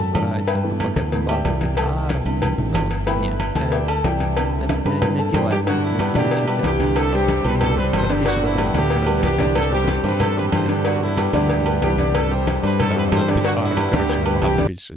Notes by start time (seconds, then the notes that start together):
0.00 F#2 A4 A5
0.15 G2, high conga, low timbale, low agogo
0.31 high conga
0.47 B4 E5 G5 B5, cowbell, high conga, low agogo
0.63 E3 A3 B3, high conga
0.80 cowbell, high conga, low timbale, low agogo
0.96 D2, cowbell, high conga, low agogo
1.12 E3 A3 B3, cowbell, high conga
1.29 G4 D5 E5 G5, high conga, low agogo
1.44 C2, cowbell, high conga, low timbale, low agogo
1.61 cowbell, high conga
1.77 A4 A5, cowbell, high conga, low agogo
1.94 high conga
2.09 cowbell, high conga, low timbale, low agogo
2.25 C2 D3 G3 C4, high conga, low agogo
2.42 cowbell, high conga, low conga, low agogo
2.58 A1, high conga, low conga
2.74 G1, cowbell, high conga, low timbale, low agogo
2.91 cowbell, high conga
3.06 E3 A3 B3 B4 E5 G5 B5, cowbell, high conga, low agogo
3.23 high conga
3.40 cowbell, high conga, low timbale, low agogo
3.55 D2 A4 A5, cowbell, high conga, low agogo
3.72 G4 D5 E5 G5, cowbell, high conga
3.88 A4 A5, high conga, low agogo
4.04 C2 G4 D5 E5 G5, cowbell, high conga, low timbale, low agogo
4.20 cowbell, high conga
4.37 D3 G3 C4, cowbell, high conga, low agogo
4.53 high conga
4.69 cowbell, high conga, high timbale, low agogo
4.85 G2 B4 B5, high conga, high timbale, low agogo
5.02 D3 G3 C4, cowbell, high conga, low conga, low timbale, low agogo
5.18 A4 A5, high conga
5.34 G2 G4 C5 D5 G5, cowbell, high conga, low timbale, low agogo
5.50 G4, cowbell, high conga, low timbale
5.66 D3 B3 D4 F#4 D5, cowbell, high conga, low agogo
5.83 B3 E4, high conga
5.99 G3 G4 B4, cowbell, high conga, low timbale, low agogo
6.15 B2 D3 B3 D4 E4 G4 D5, cowbell, high conga, low agogo
6.31 cowbell, high conga
6.47 G3 G4 B4, high conga, low agogo
6.64 C2 B3 E4 G4, cowbell, high conga, low timbale, low agogo
6.80 D3 D4 D5, cowbell, high conga
6.96 C4 D4 A4, cowbell, high conga, low agogo
7.12 G3 C4 D4 G4 C5, high conga
7.28 cowbell, high conga, low timbale, low agogo
7.44 C2 G3 G4 B4 C5, high conga, low agogo
7.61 C4 D4 A4, cowbell, high conga, low conga, low agogo
7.77 G3 G4 B4 C5, high conga, low conga
7.93 G1 C5, cowbell, high conga, low timbale, low agogo
8.09 D3 D4 G4 D5, cowbell, high conga
8.25 D3 B3 D4 F#4 D5, cowbell, low agogo
8.42 B3 E4, high conga
8.58 G3 G4 B4, cowbell, high conga, low timbale, low agogo
8.74 D2 D3 B3 D4 E4 G4 D5, cowbell, high conga, low agogo
8.90 cowbell, high conga
9.07 G3 G4 B4, high conga, low agogo
9.22 C2 B3 E4 G4, cowbell, high conga, low timbale, low agogo
9.39 D3 D4 D5, cowbell, high conga
9.55 C4 D4 A4, cowbell, high conga, low agogo
9.71 G3 C4 D4 G4 C5, high conga
9.87 cowbell, high conga, low timbale, low agogo
10.03 G2 G3 G4 B4 C5, high conga, low agogo
10.20 C4 D4 A4, cowbell, high conga, low conga, low agogo
10.36 G3 G4 B4 C5, high conga
10.52 G2 C5, cowbell, high conga, low timbale, low agogo
10.69 D3 D4 G4 D5, cowbell, high conga
10.85 D3 B3 D4 F#4 D5, cowbell, high conga, low agogo
11.01 B3 E4, high conga
11.17 G3 G4 B4, cowbell, high conga, low timbale, low agogo
11.33 D2 D3 B3 D4 E4 G4 D5, cowbell, high conga, low agogo
11.49 cowbell, high conga
11.66 G3 G4 B4, high conga, low agogo
11.82 C2 B3 E4 G4, cowbell, high conga, low timbale, low agogo
11.98 D3 D4 D5, cowbell, high conga
12.15 C4 D4 A4, cowbell, high conga, low agogo
12.31 G3 G4 C5, high conga
12.47 cowbell, high conga, low timbale, low agogo
12.63 G2 G3 G4 B4 C5, high conga, low agogo
12.80 C4 D4 A4, cowbell, high conga, low conga, low agogo
12.96 G3 G4 B4 C5, high conga
13.12 G2 C5, cowbell, high conga, low timbale, low agogo
13.28 D3 D4 G4 D5, cowbell, high conga
13.44 D3 B3 D4 F#4 D5, cowbell, high conga, low agogo
13.61 B3 E4, high conga
13.77 G3 G4 B4, cowbell, high conga, low timbale, low agogo
13.93 D2 D3 B3 D4 E4 G4 D5, cowbell, high conga, low agogo
14.09 cowbell, high conga
14.26 G3 G4 B4, high conga, low agogo
14.42 C2 B3 E4 G4, cowbell, high conga, low timbale, low agogo
14.58 D3 D4 D5, cowbell, high conga